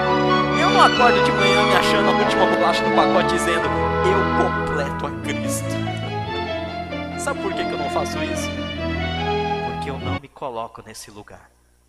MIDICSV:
0, 0, Header, 1, 11, 480
1, 0, Start_track
1, 0, Key_signature, 3, "major"
1, 0, Tempo, 434468
1, 1048, Time_signature, 3, 2, 24, 8
1, 2983, Tempo, 465116
1, 5383, Tempo, 415512
1, 11343, End_track
2, 0, Start_track
2, 0, Title_t, "Flute section"
2, 0, Program_c, 0, 73
2, 0, Note_on_c, 0, 86, 69
2, 1002, Note_off_c, 0, 86, 0
2, 1055, Note_on_c, 0, 88, 65
2, 2184, Note_off_c, 0, 88, 0
2, 2491, Note_on_c, 0, 88, 61
2, 2947, Note_off_c, 0, 88, 0
2, 2970, Note_on_c, 0, 88, 58
2, 3433, Note_off_c, 0, 88, 0
2, 3447, Note_on_c, 0, 86, 52
2, 3932, Note_off_c, 0, 86, 0
2, 3945, Note_on_c, 0, 88, 61
2, 5156, Note_off_c, 0, 88, 0
2, 11343, End_track
3, 0, Start_track
3, 0, Title_t, "Violin section"
3, 0, Program_c, 1, 48
3, 107, Note_on_c, 1, 83, 86
3, 330, Note_on_c, 1, 85, 98
3, 337, Note_off_c, 1, 83, 0
3, 418, Note_off_c, 1, 85, 0
3, 574, Note_on_c, 1, 86, 103
3, 806, Note_off_c, 1, 86, 0
3, 811, Note_on_c, 1, 90, 93
3, 1044, Note_on_c, 1, 88, 96
3, 1049, Note_off_c, 1, 90, 0
3, 1286, Note_off_c, 1, 88, 0
3, 1294, Note_on_c, 1, 83, 81
3, 1382, Note_off_c, 1, 83, 0
3, 1538, Note_on_c, 1, 86, 106
3, 1750, Note_on_c, 1, 85, 94
3, 1769, Note_off_c, 1, 86, 0
3, 2000, Note_off_c, 1, 85, 0
3, 2007, Note_on_c, 1, 83, 94
3, 2095, Note_off_c, 1, 83, 0
3, 2255, Note_on_c, 1, 80, 81
3, 2479, Note_on_c, 1, 73, 78
3, 2491, Note_off_c, 1, 80, 0
3, 2852, Note_off_c, 1, 73, 0
3, 2857, Note_on_c, 1, 76, 72
3, 2981, Note_off_c, 1, 76, 0
3, 2983, Note_on_c, 1, 81, 84
3, 3066, Note_off_c, 1, 81, 0
3, 3206, Note_on_c, 1, 78, 76
3, 3439, Note_off_c, 1, 78, 0
3, 3440, Note_on_c, 1, 76, 68
3, 3684, Note_off_c, 1, 76, 0
3, 3689, Note_on_c, 1, 74, 67
3, 3929, Note_off_c, 1, 74, 0
3, 3930, Note_on_c, 1, 71, 69
3, 5148, Note_off_c, 1, 71, 0
3, 5376, Note_on_c, 1, 76, 43
3, 6788, Note_off_c, 1, 76, 0
3, 6851, Note_on_c, 1, 77, 43
3, 8245, Note_off_c, 1, 77, 0
3, 8301, Note_on_c, 1, 75, 49
3, 9682, Note_off_c, 1, 75, 0
3, 9718, Note_on_c, 1, 76, 52
3, 11099, Note_off_c, 1, 76, 0
3, 11155, Note_on_c, 1, 73, 72
3, 11201, Note_off_c, 1, 73, 0
3, 11275, Note_on_c, 1, 73, 54
3, 11320, Note_off_c, 1, 73, 0
3, 11343, End_track
4, 0, Start_track
4, 0, Title_t, "Violin section"
4, 0, Program_c, 2, 48
4, 112, Note_on_c, 2, 71, 66
4, 121, Note_on_c, 2, 66, 65
4, 567, Note_off_c, 2, 71, 0
4, 572, Note_off_c, 2, 66, 0
4, 589, Note_on_c, 2, 66, 69
4, 592, Note_on_c, 2, 71, 70
4, 1044, Note_off_c, 2, 71, 0
4, 1048, Note_off_c, 2, 66, 0
4, 1057, Note_on_c, 2, 68, 58
4, 1057, Note_on_c, 2, 71, 69
4, 1523, Note_off_c, 2, 68, 0
4, 1523, Note_off_c, 2, 71, 0
4, 1536, Note_on_c, 2, 68, 66
4, 1539, Note_on_c, 2, 71, 60
4, 1996, Note_off_c, 2, 68, 0
4, 1996, Note_off_c, 2, 71, 0
4, 2009, Note_on_c, 2, 68, 61
4, 2010, Note_on_c, 2, 71, 64
4, 2484, Note_off_c, 2, 68, 0
4, 2485, Note_off_c, 2, 71, 0
4, 2489, Note_on_c, 2, 73, 63
4, 2491, Note_on_c, 2, 69, 61
4, 2970, Note_off_c, 2, 73, 0
4, 2972, Note_off_c, 2, 69, 0
4, 2985, Note_on_c, 2, 69, 63
4, 2991, Note_on_c, 2, 73, 56
4, 3435, Note_off_c, 2, 69, 0
4, 3443, Note_off_c, 2, 73, 0
4, 3448, Note_on_c, 2, 69, 57
4, 3450, Note_off_c, 2, 69, 0
4, 3450, Note_on_c, 2, 69, 52
4, 3925, Note_on_c, 2, 68, 54
4, 3926, Note_on_c, 2, 71, 60
4, 3934, Note_off_c, 2, 69, 0
4, 5169, Note_off_c, 2, 68, 0
4, 5169, Note_off_c, 2, 71, 0
4, 5628, Note_on_c, 2, 74, 49
4, 5855, Note_off_c, 2, 74, 0
4, 5869, Note_on_c, 2, 73, 44
4, 6106, Note_on_c, 2, 76, 52
4, 6108, Note_off_c, 2, 73, 0
4, 6351, Note_on_c, 2, 78, 52
4, 6352, Note_off_c, 2, 76, 0
4, 6589, Note_on_c, 2, 80, 56
4, 6595, Note_off_c, 2, 78, 0
4, 6682, Note_off_c, 2, 80, 0
4, 6823, Note_on_c, 2, 81, 66
4, 7055, Note_on_c, 2, 76, 49
4, 7065, Note_off_c, 2, 81, 0
4, 7148, Note_off_c, 2, 76, 0
4, 7296, Note_on_c, 2, 77, 50
4, 7389, Note_off_c, 2, 77, 0
4, 7555, Note_on_c, 2, 74, 50
4, 7648, Note_off_c, 2, 74, 0
4, 7801, Note_on_c, 2, 77, 50
4, 7894, Note_off_c, 2, 77, 0
4, 8058, Note_on_c, 2, 76, 55
4, 8260, Note_on_c, 2, 77, 63
4, 8287, Note_off_c, 2, 76, 0
4, 8996, Note_off_c, 2, 77, 0
4, 9002, Note_on_c, 2, 75, 57
4, 9238, Note_off_c, 2, 75, 0
4, 9242, Note_on_c, 2, 74, 56
4, 9471, Note_off_c, 2, 74, 0
4, 9484, Note_on_c, 2, 74, 55
4, 9715, Note_off_c, 2, 74, 0
4, 9716, Note_on_c, 2, 76, 59
4, 9948, Note_off_c, 2, 76, 0
4, 9959, Note_on_c, 2, 78, 63
4, 10193, Note_off_c, 2, 78, 0
4, 10193, Note_on_c, 2, 80, 64
4, 10671, Note_off_c, 2, 80, 0
4, 11119, Note_on_c, 2, 78, 73
4, 11343, Note_off_c, 2, 78, 0
4, 11343, End_track
5, 0, Start_track
5, 0, Title_t, "Oboe"
5, 0, Program_c, 3, 68
5, 0, Note_on_c, 3, 71, 65
5, 2451, Note_off_c, 3, 71, 0
5, 2486, Note_on_c, 3, 69, 62
5, 2944, Note_off_c, 3, 69, 0
5, 2991, Note_on_c, 3, 69, 54
5, 3315, Note_off_c, 3, 69, 0
5, 3451, Note_on_c, 3, 69, 55
5, 3939, Note_on_c, 3, 71, 53
5, 3954, Note_off_c, 3, 69, 0
5, 5153, Note_off_c, 3, 71, 0
5, 11343, End_track
6, 0, Start_track
6, 0, Title_t, "Clarinet"
6, 0, Program_c, 4, 71
6, 0, Note_on_c, 4, 66, 61
6, 733, Note_off_c, 4, 66, 0
6, 1057, Note_on_c, 4, 64, 64
6, 2454, Note_off_c, 4, 64, 0
6, 2495, Note_on_c, 4, 64, 64
6, 2949, Note_off_c, 4, 64, 0
6, 2979, Note_on_c, 4, 64, 63
6, 3443, Note_on_c, 4, 65, 59
6, 3458, Note_off_c, 4, 64, 0
6, 3925, Note_on_c, 4, 64, 54
6, 3941, Note_off_c, 4, 65, 0
6, 4368, Note_off_c, 4, 64, 0
6, 4416, Note_on_c, 4, 59, 61
6, 4796, Note_on_c, 4, 64, 57
6, 4811, Note_off_c, 4, 59, 0
6, 4918, Note_on_c, 4, 68, 68
6, 4933, Note_off_c, 4, 64, 0
6, 5154, Note_on_c, 4, 64, 58
6, 5169, Note_off_c, 4, 68, 0
6, 5385, Note_off_c, 4, 64, 0
6, 11343, End_track
7, 0, Start_track
7, 0, Title_t, "Viola section"
7, 0, Program_c, 5, 48
7, 87, Note_on_c, 5, 54, 61
7, 90, Note_on_c, 5, 62, 66
7, 555, Note_off_c, 5, 54, 0
7, 556, Note_off_c, 5, 62, 0
7, 573, Note_on_c, 5, 54, 65
7, 573, Note_on_c, 5, 62, 67
7, 1040, Note_off_c, 5, 54, 0
7, 1040, Note_off_c, 5, 62, 0
7, 1056, Note_on_c, 5, 59, 63
7, 1057, Note_on_c, 5, 64, 64
7, 1516, Note_off_c, 5, 64, 0
7, 1518, Note_off_c, 5, 59, 0
7, 1529, Note_on_c, 5, 64, 63
7, 1532, Note_on_c, 5, 59, 59
7, 1999, Note_off_c, 5, 59, 0
7, 2000, Note_off_c, 5, 64, 0
7, 2012, Note_on_c, 5, 59, 64
7, 2017, Note_on_c, 5, 64, 68
7, 2480, Note_off_c, 5, 64, 0
7, 2486, Note_off_c, 5, 59, 0
7, 2493, Note_on_c, 5, 57, 56
7, 2493, Note_on_c, 5, 64, 68
7, 2970, Note_off_c, 5, 57, 0
7, 2972, Note_off_c, 5, 64, 0
7, 2984, Note_on_c, 5, 57, 57
7, 2985, Note_on_c, 5, 64, 61
7, 3439, Note_off_c, 5, 57, 0
7, 3440, Note_off_c, 5, 64, 0
7, 3451, Note_on_c, 5, 57, 57
7, 3456, Note_on_c, 5, 65, 52
7, 3924, Note_on_c, 5, 64, 56
7, 3925, Note_off_c, 5, 57, 0
7, 3929, Note_on_c, 5, 52, 54
7, 3937, Note_off_c, 5, 65, 0
7, 5146, Note_off_c, 5, 52, 0
7, 5168, Note_off_c, 5, 64, 0
7, 5627, Note_on_c, 5, 62, 51
7, 5720, Note_off_c, 5, 62, 0
7, 5868, Note_on_c, 5, 61, 44
7, 5961, Note_off_c, 5, 61, 0
7, 6105, Note_on_c, 5, 64, 56
7, 6346, Note_off_c, 5, 64, 0
7, 6349, Note_on_c, 5, 66, 57
7, 6441, Note_off_c, 5, 66, 0
7, 6604, Note_on_c, 5, 68, 62
7, 6836, Note_off_c, 5, 68, 0
7, 6836, Note_on_c, 5, 69, 75
7, 7071, Note_off_c, 5, 69, 0
7, 7084, Note_on_c, 5, 64, 53
7, 7177, Note_off_c, 5, 64, 0
7, 7318, Note_on_c, 5, 65, 56
7, 7410, Note_off_c, 5, 65, 0
7, 7558, Note_on_c, 5, 62, 56
7, 7651, Note_off_c, 5, 62, 0
7, 7804, Note_on_c, 5, 65, 56
7, 8030, Note_on_c, 5, 64, 63
7, 8039, Note_off_c, 5, 65, 0
7, 8273, Note_off_c, 5, 64, 0
7, 8281, Note_on_c, 5, 65, 67
7, 8992, Note_off_c, 5, 65, 0
7, 9005, Note_on_c, 5, 63, 64
7, 9238, Note_on_c, 5, 62, 63
7, 9245, Note_off_c, 5, 63, 0
7, 9330, Note_off_c, 5, 62, 0
7, 9477, Note_on_c, 5, 62, 64
7, 9570, Note_off_c, 5, 62, 0
7, 9708, Note_on_c, 5, 64, 69
7, 9930, Note_on_c, 5, 66, 72
7, 9944, Note_off_c, 5, 64, 0
7, 10022, Note_off_c, 5, 66, 0
7, 10171, Note_on_c, 5, 68, 72
7, 10650, Note_off_c, 5, 68, 0
7, 11129, Note_on_c, 5, 66, 77
7, 11343, Note_off_c, 5, 66, 0
7, 11343, End_track
8, 0, Start_track
8, 0, Title_t, "French horn section"
8, 0, Program_c, 6, 60
8, 116, Note_on_c, 6, 62, 70
8, 1036, Note_on_c, 6, 71, 76
8, 1038, Note_off_c, 6, 62, 0
8, 2003, Note_off_c, 6, 71, 0
8, 2022, Note_on_c, 6, 68, 69
8, 2491, Note_off_c, 6, 68, 0
8, 2492, Note_on_c, 6, 69, 74
8, 3258, Note_off_c, 6, 69, 0
8, 3434, Note_on_c, 6, 69, 63
8, 3916, Note_off_c, 6, 69, 0
8, 3917, Note_on_c, 6, 68, 53
8, 5118, Note_off_c, 6, 68, 0
8, 5368, Note_on_c, 6, 64, 37
8, 5371, Note_on_c, 6, 57, 41
8, 5544, Note_off_c, 6, 64, 0
8, 5546, Note_off_c, 6, 57, 0
8, 6837, Note_on_c, 6, 65, 45
8, 6839, Note_on_c, 6, 57, 42
8, 7004, Note_off_c, 6, 65, 0
8, 7006, Note_off_c, 6, 57, 0
8, 8271, Note_on_c, 6, 63, 41
8, 8275, Note_on_c, 6, 57, 48
8, 8445, Note_off_c, 6, 63, 0
8, 8447, Note_off_c, 6, 57, 0
8, 9715, Note_on_c, 6, 59, 51
8, 9717, Note_on_c, 6, 64, 52
8, 9881, Note_off_c, 6, 59, 0
8, 9882, Note_off_c, 6, 64, 0
8, 11147, Note_on_c, 6, 61, 56
8, 11150, Note_on_c, 6, 57, 56
8, 11343, Note_off_c, 6, 57, 0
8, 11343, Note_off_c, 6, 61, 0
8, 11343, End_track
9, 0, Start_track
9, 0, Title_t, "Bassoon"
9, 0, Program_c, 7, 70
9, 0, Note_on_c, 7, 54, 76
9, 719, Note_off_c, 7, 54, 0
9, 1043, Note_on_c, 7, 56, 78
9, 2447, Note_off_c, 7, 56, 0
9, 2492, Note_on_c, 7, 57, 68
9, 2947, Note_off_c, 7, 57, 0
9, 2982, Note_on_c, 7, 57, 61
9, 3438, Note_off_c, 7, 57, 0
9, 3446, Note_on_c, 7, 57, 53
9, 3935, Note_on_c, 7, 56, 58
9, 3950, Note_off_c, 7, 57, 0
9, 5151, Note_off_c, 7, 56, 0
9, 11343, End_track
10, 0, Start_track
10, 0, Title_t, "Cello section"
10, 0, Program_c, 8, 48
10, 0, Note_on_c, 8, 38, 65
10, 1021, Note_off_c, 8, 38, 0
10, 1059, Note_on_c, 8, 38, 70
10, 2471, Note_off_c, 8, 38, 0
10, 2487, Note_on_c, 8, 37, 59
10, 3426, Note_off_c, 8, 37, 0
10, 3444, Note_on_c, 8, 38, 60
10, 3929, Note_on_c, 8, 40, 49
10, 3931, Note_off_c, 8, 38, 0
10, 5146, Note_off_c, 8, 40, 0
10, 5375, Note_on_c, 8, 45, 38
10, 6787, Note_off_c, 8, 45, 0
10, 6837, Note_on_c, 8, 41, 43
10, 9673, Note_off_c, 8, 41, 0
10, 9713, Note_on_c, 8, 40, 52
10, 11115, Note_off_c, 8, 40, 0
10, 11136, Note_on_c, 8, 42, 60
10, 11186, Note_off_c, 8, 42, 0
10, 11254, Note_on_c, 8, 42, 54
10, 11303, Note_off_c, 8, 42, 0
10, 11343, End_track
11, 0, Start_track
11, 0, Title_t, "Double bass section"
11, 0, Program_c, 10, 48
11, 0, Note_on_c, 10, 38, 74
11, 1026, Note_off_c, 10, 38, 0
11, 1051, Note_on_c, 10, 38, 72
11, 2466, Note_off_c, 10, 38, 0
11, 2506, Note_on_c, 10, 37, 65
11, 3435, Note_off_c, 10, 37, 0
11, 3454, Note_on_c, 10, 38, 56
11, 3936, Note_off_c, 10, 38, 0
11, 3940, Note_on_c, 10, 28, 60
11, 5151, Note_off_c, 10, 28, 0
11, 5387, Note_on_c, 10, 33, 47
11, 6794, Note_off_c, 10, 33, 0
11, 6844, Note_on_c, 10, 29, 49
11, 9677, Note_off_c, 10, 29, 0
11, 9716, Note_on_c, 10, 28, 55
11, 11116, Note_off_c, 10, 28, 0
11, 11139, Note_on_c, 10, 30, 75
11, 11188, Note_off_c, 10, 30, 0
11, 11343, End_track
0, 0, End_of_file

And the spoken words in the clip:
Eu não acordo de manhã me achando a última bolacha do pacote dizendo, eu completo a Cristo. Sabe por que, que eu não faço isso? Porque eu não me coloco nesse lugar,